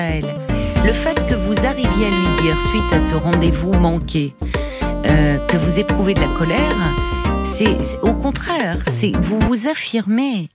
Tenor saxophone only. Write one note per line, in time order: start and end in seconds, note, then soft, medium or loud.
0.23 0.38 D4 medium
0.37 0.51 C4 medium
0.50 1.86 D4 loud
1.85 2.11 F4 loud
2.12 2.95 F4 loud
2.93 3.22 D#4 loud
3.20 4.01 C4 medium
4.55 4.71 D4 medium
4.69 4.82 C4 medium
4.82 6.13 D4 loud
6.17 6.42 F4 loud
6.45 7.28 F4 loud
7.26 7.54 G4 loud
7.53 8.33 C4 medium